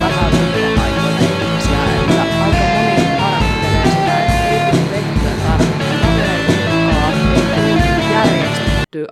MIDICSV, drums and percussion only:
0, 0, Header, 1, 2, 480
1, 0, Start_track
1, 0, Key_signature, -1, "minor"
1, 0, Tempo, 439560
1, 830, Time_signature, 4, 2, 24, 8
1, 9658, End_track
2, 0, Start_track
2, 0, Title_t, "Drums"
2, 121, Note_on_c, 9, 46, 63
2, 230, Note_off_c, 9, 46, 0
2, 233, Note_on_c, 9, 36, 99
2, 342, Note_off_c, 9, 36, 0
2, 349, Note_on_c, 9, 46, 94
2, 357, Note_on_c, 9, 38, 121
2, 458, Note_off_c, 9, 46, 0
2, 466, Note_off_c, 9, 38, 0
2, 591, Note_on_c, 9, 46, 82
2, 700, Note_off_c, 9, 46, 0
2, 835, Note_on_c, 9, 36, 125
2, 837, Note_on_c, 9, 46, 99
2, 944, Note_off_c, 9, 36, 0
2, 947, Note_off_c, 9, 46, 0
2, 1078, Note_on_c, 9, 46, 67
2, 1187, Note_off_c, 9, 46, 0
2, 1310, Note_on_c, 9, 46, 87
2, 1318, Note_on_c, 9, 38, 107
2, 1420, Note_off_c, 9, 46, 0
2, 1427, Note_off_c, 9, 38, 0
2, 1549, Note_on_c, 9, 46, 64
2, 1659, Note_off_c, 9, 46, 0
2, 1794, Note_on_c, 9, 36, 98
2, 1796, Note_on_c, 9, 46, 79
2, 1904, Note_off_c, 9, 36, 0
2, 1905, Note_off_c, 9, 46, 0
2, 2034, Note_on_c, 9, 36, 75
2, 2036, Note_on_c, 9, 46, 58
2, 2143, Note_off_c, 9, 36, 0
2, 2145, Note_off_c, 9, 46, 0
2, 2156, Note_on_c, 9, 36, 95
2, 2265, Note_off_c, 9, 36, 0
2, 2282, Note_on_c, 9, 46, 83
2, 2289, Note_on_c, 9, 38, 116
2, 2391, Note_off_c, 9, 46, 0
2, 2398, Note_off_c, 9, 38, 0
2, 2522, Note_on_c, 9, 46, 68
2, 2631, Note_off_c, 9, 46, 0
2, 2754, Note_on_c, 9, 36, 127
2, 2757, Note_on_c, 9, 49, 111
2, 2863, Note_off_c, 9, 36, 0
2, 2866, Note_off_c, 9, 49, 0
2, 3000, Note_on_c, 9, 46, 58
2, 3109, Note_off_c, 9, 46, 0
2, 3239, Note_on_c, 9, 46, 73
2, 3247, Note_on_c, 9, 38, 110
2, 3348, Note_off_c, 9, 46, 0
2, 3356, Note_off_c, 9, 38, 0
2, 3480, Note_on_c, 9, 46, 57
2, 3589, Note_off_c, 9, 46, 0
2, 3613, Note_on_c, 9, 38, 31
2, 3713, Note_on_c, 9, 36, 107
2, 3719, Note_on_c, 9, 46, 88
2, 3722, Note_off_c, 9, 38, 0
2, 3822, Note_off_c, 9, 36, 0
2, 3829, Note_off_c, 9, 46, 0
2, 3957, Note_on_c, 9, 46, 66
2, 4067, Note_off_c, 9, 46, 0
2, 4075, Note_on_c, 9, 36, 93
2, 4184, Note_off_c, 9, 36, 0
2, 4199, Note_on_c, 9, 46, 88
2, 4206, Note_on_c, 9, 38, 114
2, 4308, Note_off_c, 9, 46, 0
2, 4315, Note_off_c, 9, 38, 0
2, 4449, Note_on_c, 9, 46, 80
2, 4558, Note_off_c, 9, 46, 0
2, 4676, Note_on_c, 9, 36, 118
2, 4678, Note_on_c, 9, 46, 105
2, 4785, Note_off_c, 9, 36, 0
2, 4787, Note_off_c, 9, 46, 0
2, 4931, Note_on_c, 9, 46, 67
2, 5040, Note_off_c, 9, 46, 0
2, 5158, Note_on_c, 9, 46, 90
2, 5165, Note_on_c, 9, 38, 107
2, 5267, Note_off_c, 9, 46, 0
2, 5274, Note_off_c, 9, 38, 0
2, 5394, Note_on_c, 9, 46, 59
2, 5503, Note_off_c, 9, 46, 0
2, 5632, Note_on_c, 9, 36, 111
2, 5637, Note_on_c, 9, 46, 90
2, 5741, Note_off_c, 9, 36, 0
2, 5746, Note_off_c, 9, 46, 0
2, 5873, Note_on_c, 9, 46, 60
2, 5982, Note_off_c, 9, 46, 0
2, 5989, Note_on_c, 9, 36, 101
2, 6098, Note_off_c, 9, 36, 0
2, 6105, Note_on_c, 9, 46, 86
2, 6112, Note_on_c, 9, 38, 127
2, 6214, Note_off_c, 9, 46, 0
2, 6222, Note_off_c, 9, 38, 0
2, 6350, Note_on_c, 9, 46, 78
2, 6459, Note_off_c, 9, 46, 0
2, 6580, Note_on_c, 9, 46, 90
2, 6586, Note_on_c, 9, 36, 122
2, 6689, Note_off_c, 9, 46, 0
2, 6695, Note_off_c, 9, 36, 0
2, 6824, Note_on_c, 9, 46, 66
2, 6934, Note_off_c, 9, 46, 0
2, 7075, Note_on_c, 9, 46, 86
2, 7083, Note_on_c, 9, 38, 115
2, 7184, Note_off_c, 9, 46, 0
2, 7192, Note_off_c, 9, 38, 0
2, 7316, Note_on_c, 9, 46, 55
2, 7425, Note_off_c, 9, 46, 0
2, 7551, Note_on_c, 9, 36, 108
2, 7558, Note_on_c, 9, 46, 84
2, 7660, Note_off_c, 9, 36, 0
2, 7667, Note_off_c, 9, 46, 0
2, 7793, Note_on_c, 9, 46, 60
2, 7902, Note_off_c, 9, 46, 0
2, 7910, Note_on_c, 9, 36, 101
2, 8019, Note_off_c, 9, 36, 0
2, 8028, Note_on_c, 9, 46, 89
2, 8036, Note_on_c, 9, 38, 117
2, 8138, Note_off_c, 9, 46, 0
2, 8145, Note_off_c, 9, 38, 0
2, 8269, Note_on_c, 9, 46, 76
2, 8378, Note_off_c, 9, 46, 0
2, 8508, Note_on_c, 9, 36, 127
2, 8509, Note_on_c, 9, 46, 94
2, 8617, Note_off_c, 9, 36, 0
2, 8618, Note_off_c, 9, 46, 0
2, 8754, Note_on_c, 9, 46, 68
2, 8863, Note_off_c, 9, 46, 0
2, 8994, Note_on_c, 9, 46, 83
2, 9002, Note_on_c, 9, 38, 111
2, 9103, Note_off_c, 9, 46, 0
2, 9111, Note_off_c, 9, 38, 0
2, 9225, Note_on_c, 9, 46, 67
2, 9335, Note_off_c, 9, 46, 0
2, 9466, Note_on_c, 9, 36, 101
2, 9466, Note_on_c, 9, 46, 83
2, 9575, Note_off_c, 9, 36, 0
2, 9575, Note_off_c, 9, 46, 0
2, 9658, End_track
0, 0, End_of_file